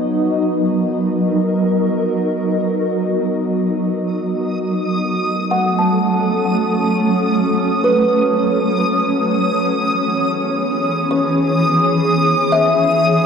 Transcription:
0, 0, Header, 1, 5, 480
1, 0, Start_track
1, 0, Tempo, 500000
1, 12726, End_track
2, 0, Start_track
2, 0, Title_t, "Synth texture"
2, 0, Program_c, 0, 99
2, 3447, Note_on_c, 0, 87, 72
2, 12726, Note_off_c, 0, 87, 0
2, 12726, End_track
3, 0, Start_track
3, 0, Title_t, "Kalimba"
3, 0, Program_c, 1, 108
3, 0, Note_on_c, 1, 73, 46
3, 232, Note_off_c, 1, 73, 0
3, 5291, Note_on_c, 1, 78, 52
3, 5555, Note_on_c, 1, 81, 42
3, 6994, Note_off_c, 1, 78, 0
3, 7239, Note_off_c, 1, 81, 0
3, 7527, Note_on_c, 1, 71, 56
3, 9237, Note_off_c, 1, 71, 0
3, 10666, Note_on_c, 1, 73, 64
3, 11979, Note_off_c, 1, 73, 0
3, 12021, Note_on_c, 1, 76, 72
3, 12726, Note_off_c, 1, 76, 0
3, 12726, End_track
4, 0, Start_track
4, 0, Title_t, "Ambient pad"
4, 0, Program_c, 2, 92
4, 0, Note_on_c, 2, 54, 62
4, 0, Note_on_c, 2, 63, 61
4, 0, Note_on_c, 2, 70, 79
4, 0, Note_on_c, 2, 75, 69
4, 3470, Note_off_c, 2, 70, 0
4, 3996, Note_on_c, 2, 57, 59
4, 4390, Note_on_c, 2, 69, 71
4, 4514, Note_off_c, 2, 63, 0
4, 4728, Note_on_c, 2, 61, 69
4, 4838, Note_on_c, 2, 73, 60
4, 5128, Note_off_c, 2, 75, 0
4, 8846, Note_on_c, 2, 52, 68
4, 8859, Note_off_c, 2, 69, 0
4, 8867, Note_off_c, 2, 54, 0
4, 8873, Note_off_c, 2, 57, 0
4, 9107, Note_on_c, 2, 68, 63
4, 9393, Note_on_c, 2, 59, 58
4, 11560, Note_off_c, 2, 59, 0
4, 12214, Note_on_c, 2, 70, 67
4, 12479, Note_off_c, 2, 68, 0
4, 12726, Note_off_c, 2, 52, 0
4, 12726, Note_off_c, 2, 61, 0
4, 12726, Note_off_c, 2, 70, 0
4, 12726, Note_off_c, 2, 73, 0
4, 12726, End_track
5, 0, Start_track
5, 0, Title_t, "Synth drone"
5, 0, Program_c, 3, 95
5, 0, Note_on_c, 3, 59, 65
5, 0, Note_on_c, 3, 66, 61
5, 12726, Note_off_c, 3, 59, 0
5, 12726, Note_off_c, 3, 66, 0
5, 12726, End_track
0, 0, End_of_file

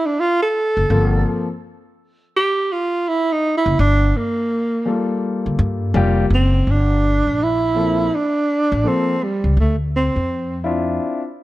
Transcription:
0, 0, Header, 1, 4, 480
1, 0, Start_track
1, 0, Tempo, 722892
1, 594, Time_signature, 4, 2, 24, 8
1, 7590, End_track
2, 0, Start_track
2, 0, Title_t, "Tenor saxophone"
2, 0, Program_c, 0, 66
2, 39, Note_on_c, 0, 62, 95
2, 131, Note_on_c, 0, 65, 111
2, 141, Note_off_c, 0, 62, 0
2, 276, Note_off_c, 0, 65, 0
2, 281, Note_on_c, 0, 69, 113
2, 968, Note_off_c, 0, 69, 0
2, 1570, Note_on_c, 0, 67, 110
2, 1807, Note_on_c, 0, 65, 100
2, 1817, Note_off_c, 0, 67, 0
2, 2047, Note_on_c, 0, 64, 114
2, 2057, Note_off_c, 0, 65, 0
2, 2205, Note_on_c, 0, 63, 100
2, 2215, Note_off_c, 0, 64, 0
2, 2359, Note_off_c, 0, 63, 0
2, 2372, Note_on_c, 0, 64, 101
2, 2512, Note_off_c, 0, 64, 0
2, 2523, Note_on_c, 0, 62, 106
2, 2765, Note_on_c, 0, 58, 92
2, 2775, Note_off_c, 0, 62, 0
2, 3479, Note_off_c, 0, 58, 0
2, 4212, Note_on_c, 0, 60, 100
2, 4455, Note_on_c, 0, 62, 112
2, 4465, Note_off_c, 0, 60, 0
2, 4935, Note_on_c, 0, 64, 109
2, 4945, Note_off_c, 0, 62, 0
2, 5411, Note_on_c, 0, 62, 107
2, 5421, Note_off_c, 0, 64, 0
2, 5896, Note_on_c, 0, 60, 102
2, 5906, Note_off_c, 0, 62, 0
2, 6133, Note_on_c, 0, 55, 86
2, 6143, Note_off_c, 0, 60, 0
2, 6363, Note_off_c, 0, 55, 0
2, 6377, Note_on_c, 0, 57, 83
2, 6479, Note_off_c, 0, 57, 0
2, 6615, Note_on_c, 0, 60, 88
2, 7058, Note_off_c, 0, 60, 0
2, 7590, End_track
3, 0, Start_track
3, 0, Title_t, "Grand piano"
3, 0, Program_c, 1, 0
3, 596, Note_on_c, 1, 53, 69
3, 600, Note_on_c, 1, 58, 61
3, 602, Note_on_c, 1, 60, 60
3, 608, Note_on_c, 1, 69, 67
3, 958, Note_off_c, 1, 53, 0
3, 960, Note_off_c, 1, 58, 0
3, 961, Note_off_c, 1, 60, 0
3, 964, Note_off_c, 1, 69, 0
3, 3223, Note_on_c, 1, 55, 59
3, 3229, Note_on_c, 1, 58, 58
3, 3232, Note_on_c, 1, 65, 54
3, 3235, Note_on_c, 1, 69, 62
3, 3914, Note_off_c, 1, 55, 0
3, 3917, Note_off_c, 1, 58, 0
3, 3918, Note_off_c, 1, 65, 0
3, 3920, Note_off_c, 1, 69, 0
3, 3945, Note_on_c, 1, 55, 90
3, 3947, Note_on_c, 1, 58, 79
3, 3952, Note_on_c, 1, 65, 84
3, 3959, Note_on_c, 1, 67, 97
3, 4138, Note_off_c, 1, 55, 0
3, 4139, Note_off_c, 1, 58, 0
3, 4141, Note_off_c, 1, 65, 0
3, 4144, Note_off_c, 1, 67, 0
3, 5144, Note_on_c, 1, 53, 57
3, 5150, Note_on_c, 1, 58, 55
3, 5151, Note_on_c, 1, 60, 54
3, 5155, Note_on_c, 1, 69, 63
3, 5337, Note_off_c, 1, 53, 0
3, 5340, Note_off_c, 1, 58, 0
3, 5341, Note_off_c, 1, 60, 0
3, 5343, Note_off_c, 1, 69, 0
3, 5866, Note_on_c, 1, 53, 63
3, 5870, Note_on_c, 1, 58, 59
3, 5876, Note_on_c, 1, 60, 52
3, 5882, Note_on_c, 1, 69, 67
3, 6058, Note_off_c, 1, 53, 0
3, 6060, Note_off_c, 1, 58, 0
3, 6063, Note_off_c, 1, 60, 0
3, 6066, Note_off_c, 1, 69, 0
3, 7065, Note_on_c, 1, 64, 74
3, 7069, Note_on_c, 1, 60, 58
3, 7074, Note_on_c, 1, 62, 67
3, 7077, Note_on_c, 1, 65, 76
3, 7432, Note_off_c, 1, 64, 0
3, 7434, Note_off_c, 1, 60, 0
3, 7437, Note_off_c, 1, 62, 0
3, 7438, Note_off_c, 1, 65, 0
3, 7590, End_track
4, 0, Start_track
4, 0, Title_t, "Upright bass"
4, 0, Program_c, 2, 32
4, 510, Note_on_c, 2, 30, 85
4, 585, Note_off_c, 2, 30, 0
4, 598, Note_on_c, 2, 31, 97
4, 809, Note_off_c, 2, 31, 0
4, 2429, Note_on_c, 2, 30, 93
4, 2505, Note_off_c, 2, 30, 0
4, 2517, Note_on_c, 2, 31, 105
4, 2729, Note_off_c, 2, 31, 0
4, 3626, Note_on_c, 2, 38, 84
4, 3703, Note_off_c, 2, 38, 0
4, 3710, Note_on_c, 2, 43, 105
4, 3945, Note_on_c, 2, 29, 100
4, 3955, Note_off_c, 2, 43, 0
4, 4162, Note_off_c, 2, 29, 0
4, 4186, Note_on_c, 2, 30, 97
4, 4403, Note_off_c, 2, 30, 0
4, 4429, Note_on_c, 2, 31, 93
4, 4781, Note_off_c, 2, 31, 0
4, 4827, Note_on_c, 2, 34, 79
4, 5367, Note_off_c, 2, 34, 0
4, 5789, Note_on_c, 2, 33, 94
4, 5865, Note_off_c, 2, 33, 0
4, 6268, Note_on_c, 2, 37, 86
4, 6344, Note_off_c, 2, 37, 0
4, 6353, Note_on_c, 2, 38, 90
4, 6703, Note_off_c, 2, 38, 0
4, 6746, Note_on_c, 2, 41, 75
4, 7287, Note_off_c, 2, 41, 0
4, 7590, End_track
0, 0, End_of_file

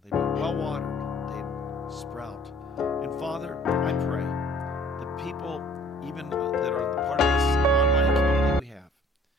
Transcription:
0, 0, Header, 1, 5, 480
1, 0, Start_track
1, 0, Key_signature, -5, "major"
1, 0, Tempo, 882353
1, 74, Time_signature, 4, 2, 24, 8
1, 4677, End_track
2, 0, Start_track
2, 0, Title_t, "Grand piano"
2, 0, Program_c, 0, 0
2, 4160, Note_on_c, 0, 73, 84
2, 4677, Note_off_c, 0, 73, 0
2, 4677, End_track
3, 0, Start_track
3, 0, Title_t, "Grand piano"
3, 0, Program_c, 1, 0
3, 63, Note_on_c, 1, 61, 45
3, 69, Note_on_c, 1, 65, 43
3, 71, Note_on_c, 1, 37, 44
3, 73, Note_on_c, 1, 44, 46
3, 75, Note_on_c, 1, 68, 41
3, 83, Note_on_c, 1, 73, 53
3, 181, Control_c, 1, 64, 127
3, 1487, Note_off_c, 1, 61, 0
3, 1490, Note_off_c, 1, 65, 0
3, 1492, Note_off_c, 1, 68, 0
3, 1497, Note_off_c, 1, 73, 0
3, 1511, Note_on_c, 1, 61, 37
3, 1515, Note_on_c, 1, 65, 31
3, 1519, Note_on_c, 1, 68, 34
3, 1522, Note_on_c, 1, 75, 42
3, 1971, Note_off_c, 1, 37, 0
3, 1971, Note_off_c, 1, 44, 0
3, 1985, Note_off_c, 1, 65, 0
3, 1986, Note_on_c, 1, 63, 54
3, 1992, Note_off_c, 1, 61, 0
3, 1993, Note_on_c, 1, 65, 48
3, 1996, Note_off_c, 1, 68, 0
3, 1996, Note_on_c, 1, 41, 52
3, 1996, Note_on_c, 1, 48, 50
3, 1998, Note_off_c, 1, 75, 0
3, 1999, Note_on_c, 1, 69, 48
3, 2000, Control_c, 1, 64, 0
3, 2007, Note_on_c, 1, 72, 57
3, 2088, Control_c, 1, 64, 127
3, 3412, Note_off_c, 1, 65, 0
3, 3414, Note_off_c, 1, 69, 0
3, 3418, Note_off_c, 1, 72, 0
3, 3437, Note_on_c, 1, 69, 45
3, 3439, Note_on_c, 1, 65, 38
3, 3549, Note_off_c, 1, 69, 0
3, 3550, Note_off_c, 1, 65, 0
3, 3555, Note_on_c, 1, 72, 58
3, 3559, Note_on_c, 1, 69, 47
3, 3668, Note_off_c, 1, 72, 0
3, 3670, Note_off_c, 1, 69, 0
3, 3677, Note_on_c, 1, 75, 47
3, 3681, Note_on_c, 1, 72, 41
3, 3789, Note_off_c, 1, 75, 0
3, 3792, Note_off_c, 1, 72, 0
3, 3794, Note_on_c, 1, 77, 45
3, 3888, Note_off_c, 1, 63, 0
3, 3893, Note_off_c, 1, 41, 0
3, 3893, Note_off_c, 1, 48, 0
3, 3910, Note_on_c, 1, 61, 101
3, 3915, Note_on_c, 1, 65, 88
3, 3916, Note_on_c, 1, 44, 65
3, 3919, Note_on_c, 1, 68, 93
3, 3921, Control_c, 1, 64, 0
3, 3921, Note_on_c, 1, 73, 115
3, 4022, Note_off_c, 1, 77, 0
3, 4030, Control_c, 1, 64, 127
3, 4368, Note_off_c, 1, 61, 0
3, 4371, Note_off_c, 1, 65, 0
3, 4372, Note_off_c, 1, 68, 0
3, 4374, Note_off_c, 1, 73, 0
3, 4392, Note_on_c, 1, 61, 62
3, 4395, Note_on_c, 1, 65, 60
3, 4400, Note_on_c, 1, 68, 56
3, 4402, Note_on_c, 1, 72, 53
3, 4433, Note_off_c, 1, 72, 0
3, 4438, Note_on_c, 1, 73, 67
3, 4613, Note_off_c, 1, 44, 0
3, 4677, Note_off_c, 1, 61, 0
3, 4677, Note_off_c, 1, 65, 0
3, 4677, Note_off_c, 1, 68, 0
3, 4677, Note_off_c, 1, 73, 0
3, 4677, End_track
4, 0, Start_track
4, 0, Title_t, "Ambient pad"
4, 0, Program_c, 2, 92
4, 3912, Note_on_c, 2, 56, 69
4, 3912, Note_on_c, 2, 77, 89
4, 3913, Note_on_c, 2, 49, 79
4, 3914, Note_on_c, 2, 53, 76
4, 4677, Note_off_c, 2, 49, 0
4, 4677, Note_off_c, 2, 53, 0
4, 4677, Note_off_c, 2, 56, 0
4, 4677, Note_off_c, 2, 77, 0
4, 4677, End_track
5, 0, Start_track
5, 0, Title_t, "Sub bass"
5, 0, Program_c, 3, 38
5, 3916, Note_on_c, 3, 37, 111
5, 4613, Note_off_c, 3, 37, 0
5, 4636, Note_on_c, 3, 37, 95
5, 4677, Note_off_c, 3, 37, 0
5, 4677, End_track
0, 0, End_of_file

